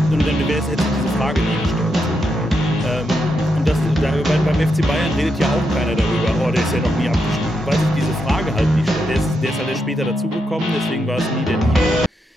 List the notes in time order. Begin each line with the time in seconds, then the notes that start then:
Already playing: G#1 G#2 D#3
0.20 C#2 C#3 G#3 C#4, kick, open hi-hat
0.49 C#2 C#3 G#3, open hi-hat
0.78 C#2 C#3 G#3, snare, open hi-hat
0.93 snare
1.06 B1 C#3 G#3, open hi-hat
1.35 A1 A2 E3 A3, kick, open hi-hat
1.65 A1 A2 E3, kick, open hi-hat
1.93 E1 A2 E3, snare, open hi-hat
2.23 A1 A2 E3, kick, open hi-hat
2.51 G#1 G#2 D#3 G#3, kick, open hi-hat
2.80 G#1 G#2 D#3, open hi-hat
3.09 G#1 G#2 D#3, snare, open hi-hat
3.38 G#1 G#2 D#3, open hi-hat
3.67 G#1 G#2 D#3, kick, open hi-hat
3.96 D#2 G#2 D#3, kick, open hi-hat
4.24 B1 G#2 D#3, snare, open hi-hat
4.54 G#2 D#3, kick, open hi-hat
4.83 C#2 C#3 G#3 C#4, kick, open hi-hat
5.11 C#2 C#3 G#3, open hi-hat
5.40 C#2 C#3 G#3, snare, open hi-hat
5.69 C#2 C#3 G#3, snare, open hi-hat
5.98 A1 A2 E3 A3, kick, open hi-hat
6.27 A1 A2 E3, kick, open hi-hat
6.56 E1 A2 E3, snare, open hi-hat
6.85 F#1 A2 E3, kick, open hi-hat
7.14 G#1 G#2 D#3 G#3, kick, open hi-hat
7.43 G#1 G#2 D#3, open hi-hat
7.71 G#1 G#2 D#3, snare, open hi-hat
8.01 G#1 G#2 D#3, snare, open hi-hat
8.29 G#1 G#2 D#3, kick, open hi-hat
8.58 D#2 G#2 D#3, kick, open hi-hat
8.87 G#1 G#2 D#3, snare, open hi-hat
9.16 G#2 D#3, kick, open hi-hat
9.45 C#3 G#3 C#4
9.75 C#3 G#3
10.03 C#3 G#3
10.32 C#3 G#3
10.61 A2 E3 A3
10.89 A2 E3
11.17 A2 E3, snare
11.47 A2 E3, mid tom
11.61 floor tom
11.74 G#1 G#2 D#3 G#3 D#4 G#4 B4, kick, crash